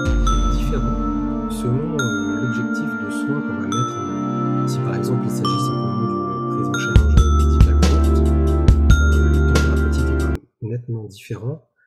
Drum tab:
HH |--------|--------|--------|--------|
SD |--------|--------|--------|--------|
BD |--------|--------|--------|--------|

HH |xxxxxxxx|xxxxxxxx|
SD |----o---|----o---|
BD |oo-o----|oo------|